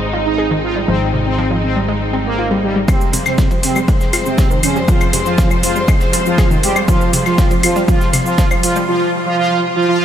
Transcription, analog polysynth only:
0.26 D#4
0.63 F4
0.89 C4
1.26 C4
1.63 C4
2.26 A#3
2.63 G3
2.89 C3 C4
3.26 C3 C4
3.63 C3 C4
4.26 C3 C4
4.63 C#3 C#4
4.88 F3 F4
5.26 F3 F4
5.63 F3 F4
6.26 F3 F4
6.63 G3 G4
6.88 F3 F4
7.26 F3 F4
7.63 F3 F4
7.88 F3 F4
8.26 F3 F4
8.63 F3 F4
8.88 F3 F4
9.26 F3 F4
9.38 F3 F4
9.76 F3 F4
9.88 F3 F4

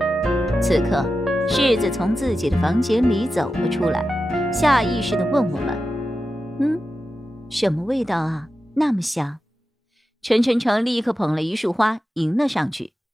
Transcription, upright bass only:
Already playing: D#2
0.23 A#1
0.48 A#1
0.99 A#1
1.50 A#1
2.26 F2
2.51 F2
3.03 F2
3.54 D#2
4.30 A#1
4.55 A#1
5.07 A#1
5.58 A#1

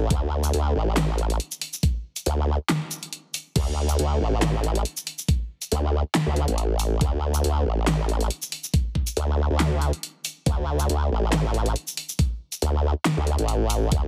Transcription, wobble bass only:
0.10 D2
0.54 D2
0.75 A1
2.26 D2
3.56 D2
3.99 D2
4.21 A1
5.72 D2
6.26 D2
6.48 A1
7.01 D2
7.44 D2
7.66 A1
9.17 D2
9.50 D2
10.46 D2
10.89 D2
11.11 A1
12.62 D2
13.17 D2
13.39 A1
13.92 D2

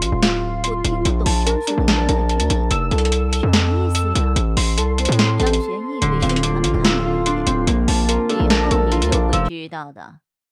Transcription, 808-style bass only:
0.02 A1
0.12 D1
0.85 D1
1.05 A#1
1.26 A#1
1.78 A#1
2.09 A#1
2.40 D2
2.50 A#1
2.71 F1
2.91 C2
3.43 F2
4.15 C2
4.36 A1
4.57 A1
4.78 C2
5.09 A2
5.40 A1
6.02 D1
6.22 D1
6.64 A1
6.74 D1
7.47 D1
7.67 A#1
7.88 A#1
8.40 A#1
8.71 A#1
9.02 D2
9.12 A#1
9.33 F1

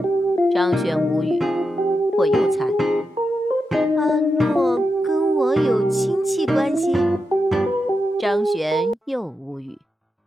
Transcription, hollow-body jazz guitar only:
0.73 C3 G3 A#3 D#4
1.41 F3 C4 D#4 G#4
2.33 F3 C4 D#4 G#4
2.79 F3 C4 D#4 G#4
3.71 F3 C4 D#4 G#4
4.40 C3 G3 A#3 D#4
5.56 C3 G3 A#3 D#4
6.48 C3 G3 A#3 D#4
6.94 G2 F3 B3 D4
7.51 G2 F3 B3 D4

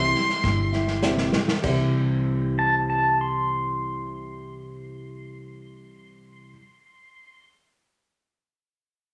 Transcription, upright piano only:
Already playing: G4 C5 E5
0.73 E5
1.02 G4 C5 E5 G5
1.62 G4 C5 E5

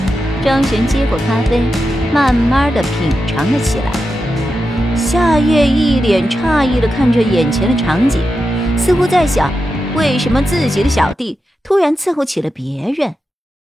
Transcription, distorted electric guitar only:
0.08 A2 E3 A3
0.63 A2 E3 A3
0.91 E3 A3
1.73 A2 E3 A3
2.01 E3 A3
2.28 A2 E3 A3
2.84 A2 E3 A3
3.12 E3 A3
3.94 A2 E3 A3
4.22 E3 A3
4.50 A#2 F3 A#3
5.05 A#2 F3 A#3
5.60 A#2 F3 A#3
6.14 A#2 F3 A#3
6.70 A#2 F3 A#3
7.25 A#2 F3 A#3
7.81 A#2 F3 A#3
8.36 A#2 F3 A#3
8.90 G2 D3 G3
9.46 G2 D3 G3
10.00 G2 D3 G3
10.55 G2 D3 G3
11.10 D#3

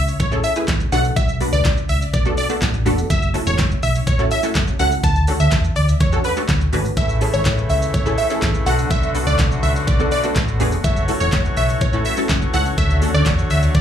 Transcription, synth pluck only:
Already playing: A3 C#4 E4 G#4 A4
0.31 A3 C#4 E4 G#4 A4
0.56 A3 C#4 E4 G#4 B4
0.92 A3 B3 D4 F#4 A4
1.41 A3 B3 D4 F#4 B4
2.25 A3 B3 D4 F#4 A4
2.49 A3 B3 D4 F#4 A4
2.86 A3 B3 D4 F#4 A4
3.34 A3 C#4 E4 F#4 A4
4.19 A3 C#4 E4 F#4 A4
4.43 A3 C#4 E4 F#4 A4
4.79 A3 C#4 E4 F#4 A4
5.28 A3 C#4 D4 F#4 A4
6.12 A3 C#4 D4 F#4 A4
6.37 A3 C#4 D4 F#4 A4
6.73 A3 C#4 D4 F#4 B4
7.21 A3 C#4 E4 G#4 A4
8.05 A3 C#4 E4 G#4 A4
8.30 A3 C#4 E4 G#4 A4
8.66 A3 B3 D4 F#4 A4
9.14 A3 B3 D4 F#4 A4
9.99 A3 B3 D4 F#4 A4
10.23 A3 B3 D4 F#4 A4
10.60 A3 B3 D4 F#4 G#4
11.08 A3 C#4 E4 F#4 A4
11.93 A3 C#4 E4 F#4 A4
12.17 A3 C#4 E4 F#4 A4
12.54 A3 C#4 E4 F#4 A4
13.02 A3 C#4 D4 F#4 A4

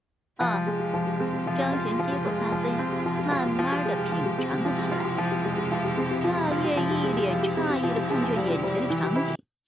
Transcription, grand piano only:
0.41 F3
0.68 G#3
0.94 F3
1.20 C4
1.47 F3
1.73 F4
1.99 F3
2.26 G#3
2.52 F3
2.79 C4
3.06 F3
3.31 F4
3.59 F3
3.85 G#3
4.12 F3
4.38 C4
4.65 F3
4.92 F4
5.18 F3
5.45 G#3
5.72 F3
5.97 C4
6.24 F3
6.51 F4
6.77 F3
7.04 G#3
7.30 F3
7.57 C4
7.83 F3
8.10 F3
8.37 G3
8.63 G3
8.90 E3
9.16 E4

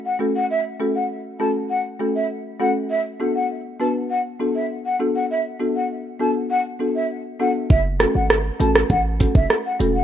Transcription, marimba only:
0.19 A3 C#4 F#4 A4
0.79 A3 C#4 F#4 A4
1.40 A3 C#4 F#4 A4
1.99 A3 C#4 F#4 A4
2.60 A3 C#4 F#4 A4
3.20 B3 D4 F#4 A4
3.80 B3 D4 F#4 B4
4.40 B3 D4 F#4 A4
4.99 B3 D4 F#4 A4
5.60 B3 D4 F#4 A4
6.20 B3 D4 F#4 A4
6.79 B3 D4 F#4 A4
7.39 B3 D4 F#4 A4
8.00 A3 C#4 F#4 A4
8.59 A3 C#4 F#4 A4
9.20 A3 C#4 F#4 A4
9.80 A3 C#4 F#4 A4

